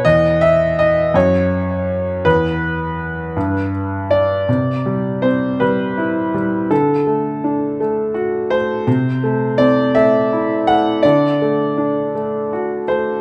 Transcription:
X:1
M:6/8
L:1/8
Q:3/8=54
K:B
V:1 name="Grand piano"
d e d c3 | B4 z =d- | [K:Clyd] d2 c B3 | A4- A c- |
c2 d e2 f | d4- d c |]
V:2 name="Grand piano"
E,,3 F,,3 | E,,3 =G,,3 | [K:Clyd] C, G, C G, E G, | D, A, D A, F A, |
C, A, C A, E A, | D, A, D A, F A, |]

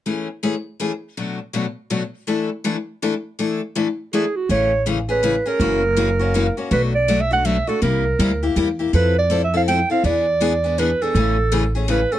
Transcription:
X:1
M:3/4
L:1/16
Q:"Swing" 1/4=162
K:A
V:1 name="Clarinet"
z12 | z12 | z12 | z8 G2 F2 |
c4 z2 B4 _B2- | _B8- B2 z2 | B2 d2- (3d2 e2 f2 e2 A2 | _B6- B z4 z |
B2 d2- (3d2 e2 =f2 =g2 f2 | d8 B2 A2- | A6 z2 B2 A2 |]
V:2 name="Steel-string acoustic guitar"
[E,A,CG]2 z2 [E,A,CG] z3 [E,A,CG] z3 | [B,,F,A,DF]2 z2 [B,,F,A,DF] z3 [B,,F,A,DF] z3 | [E,A,DEA]2 z2 [E,A,DEA] z3 [E,A,DEA] z3 | [E,A,DEA]2 z2 [E,A,DEA] z3 [E,A,DEA] z3 |
[C,E,A,CG]2 z2 [C,E,A,CG] z [A,CG]2 [C,E,A,CG] z [A,CG]2 | [C,E,^A,CF]2 z2 [C,E,A,CF] z [A,CF]2 [C,E,A,CF] z [A,CF]2 | [B,,F,A,DF]2 z2 [B,,F,A,DF] z [A,DF]2 [B,,F,A,DF] z [A,DF]2 | [=C,=G,_B,E=G]2 z2 [C,G,B,EG] z [B,EG]2 [C,G,B,EG] z [B,EG]2 |
[=F,=CEA]2 z2 [F,CEA] z [CEA]2 [F,CEA] z [CEA]2 | [E,B,DG]2 z2 [E,B,DG] z [B,DG]2 [E,B,DG] z [B,DG]2 | [C,E,A,CG]2 z2 [C,E,A,CG] z [A,CG]2 [C,E,A,CG] z [A,CG]2 |]
V:3 name="Upright bass" clef=bass
z12 | z12 | z12 | z12 |
A,,,12 | F,,,12 | B,,,12 | =C,,4 D,,4 E,,4 |
=F,,12 | E,,12 | A,,,12 |]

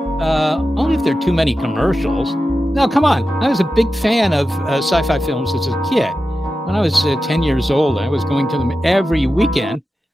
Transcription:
X:1
M:5/8
L:1/8
Q:1/4=123
K:B
V:1 name="Hammered dulcimer" clef=bass
z [C,F,A,C] z [C,F,A,C] [C,F,A,C] | z [C,E,G,C] z [C,E,G,C] [C,E,G,C] | z [D,F,B,D] z [D,F,B,D] [D,F,B,D] | z [D,F,B,D] z [D,F,B,D] [D,F,B,D] |
z [D,F,B,D] z [D,F,B,D] [D,F,B,D] | z [D,F,B,D] z [D,F,B,D] [D,F,B,D] | z [D,F,B,D] z [D,F,B,D] [D,F,B,D] | z [E,G,B,E] z [E,G,B,E] [E,G,B,E] |]
V:2 name="Analog synth bass" clef=bass
F,,,2 C,,3 | C,,2 G,,,3 | B,,,2 F,,3 | B,,,2 F,,3 |
B,,,2 F,,3 | B,,,2 F,,3 | B,,,2 F,,3 | E,,2 B,,,3 |]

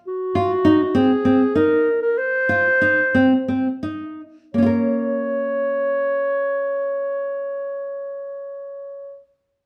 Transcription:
X:1
M:7/8
L:1/16
Q:1/4=83
K:Bbm
V:1 name="Clarinet"
G6 A4 B3 B | c8- c2 z4 | d12- d2- | d12- d2 |]
V:2 name="Nylon-string guitar"
z2 F2 E2 C2 C2 E4 | z2 F2 E2 C2 C2 E4 | [B,DFB]12- [B,DFB]2- | [B,DFB]12- [B,DFB]2 |]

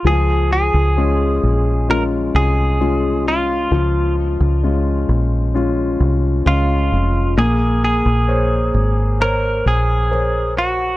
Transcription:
X:1
M:4/4
L:1/16
Q:1/4=66
K:Db
V:1 name="Clean electric guitar"
A2 A6 B2 A4 F2- | F2 z8 z2 F4 | A2 A6 B2 A4 G2 |]
V:2 name="Grand piano"
F,4 [A,DF]4 [A,DF]4 [A,DF]4 | F,4 [A,DF]4 [A,DF]4 [A,DF]4 | B,4 [Bcd]4 [Bcd]4 [Bcd]4 |]
V:3 name="Fingered electric bass" clef=bass
D,,3 D,,3 B,,,4 C,,6 | D,,3 D,,3 B,,,4 C,,2 D,,2 F,,,2 | B,,,3 B,,,3 A,,,4 B,,,6 |]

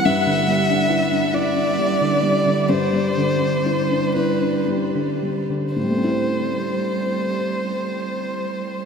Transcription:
X:1
M:6/8
L:1/16
Q:3/8=39
K:Am
V:1 name="Violin"
e6 d6 | c6 B2 z4 | c12 |]
V:2 name="Cello" clef=bass
G,12- | G,8- G,3 z | G,12 |]
V:3 name="Upright piano" clef=bass
G,, D, G, D E D E D G, D, G, D, | G,, G, D, D E D E D G, D, G, D, | [A,,G,A,CEc]12 |]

